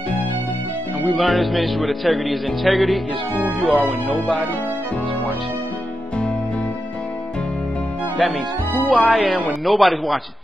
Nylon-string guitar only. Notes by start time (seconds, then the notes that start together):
0.05 B2 F#3 B3 D#4 F#4
0.46 F#3 B3 D#4 F#4
0.65 B3 D#4 F#4
0.85 F#3 B3 D#4 F#4
1.26 A2 E3 A3 C#4 G#4
1.66 E3 A3 C#4 G#4
2.07 E3 A3 C#4 G#4
2.27 A3 C#4 G#4
2.46 B2 E3 G#3 B3 G#4
2.87 E3 G#3 B3 G#4
3.09 G#3 B3 G#4
3.28 G#3 B3 D#4 G#4
3.51 G#3 B3 D#4 G#4
3.71 A2 E3 A3 C#4 A4
4.11 E3 A3 C#4 A4
4.32 A3 C#4 A4
4.50 E3 A3 C#4 A4
4.90 E2 B2 E3 G#3 B3 F#4
5.31 E3 G#3 B3 F#4
5.53 E3 G#3 B3 F#4
5.70 E3 G#3 B3 F#4
6.11 A2 E3 A3 C4 E4
6.51 E3 A3 C4 E4
6.73 A3 C4 E4
6.93 E3 A3 C4 E4
7.33 C#3 F3 G#3 C#4 F4
7.74 F3 G#3 C#4 F4
8.14 F3 G#3 C#4 F4
8.37 G#3 C#4 F4
8.57 E2 B2 E3 G#3 D4 E4
8.97 E3 G#3 D4 E4
9.19 E3 G#3 D4 E4
9.38 E3 G#3 D4 E4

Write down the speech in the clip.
And we learn this ministry what integrity is. Integrity is who you are when nobody is watching. That means who I am when nobody's watching.